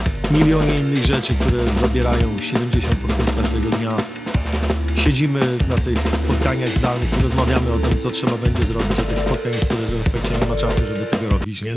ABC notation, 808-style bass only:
X:1
M:4/4
L:1/8
Q:"Swing 16ths" 1/4=168
K:Dm
V:1 name="808-style bass" clef=bass
G,,,4 z3 C,, | C,,4 z3 _E,, | C,,4 z4 | D,,4 z3 F,, |
D,,4 z3 A,,, | D,,4 z3 F,, | G,,,4 z3 D,,, | G,,,4 z3 B,,, |]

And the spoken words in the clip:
milionie innych rzeczy, które zabierają 70% każdego dnia. siedzimy na tych spotkaniach zdalnych i rozmawiamy o tym, co trzeba będzie zrobić, a tych spotkań jest tyle, że w efekcie nie ma czasu, żeby tego robić, nie?